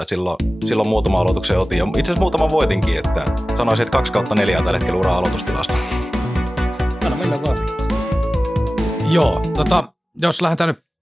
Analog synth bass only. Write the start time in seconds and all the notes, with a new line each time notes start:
0.40 A1
0.62 A2
0.95 A1
1.17 A2
1.28 A1
1.50 A2
1.72 A1
1.94 G1
2.16 A1
2.38 A1
2.60 A1
2.71 A2
2.82 A1
3.04 A1
3.26 A1
3.49 A1
3.71 A2
3.93 B1
4.15 B2
4.48 B1
4.70 B2
4.81 B1
5.03 B2
5.25 B1
5.47 A1
5.69 B1
5.91 B1
6.13 B1
6.24 B2
6.35 B1
6.57 B1
6.80 B1
7.02 B1
7.24 B2
7.46 A1
7.57 A1
7.79 A1
7.90 A1
8.12 A1
8.23 A1
8.34 A1
8.56 A2
8.78 A1
9.00 A2
9.22 A1
9.33 A1
9.55 A1
9.66 A1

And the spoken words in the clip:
Että silloin, silloin muutama aloituksen otin. Ja itse asiassa muutama voitinkin, että sanoisin, että kaksi kautta neljää tällä hetkellä uraa aloitustilasta. Anna mennä vaan Mikko. Joo, tota, jos lähdetään nyt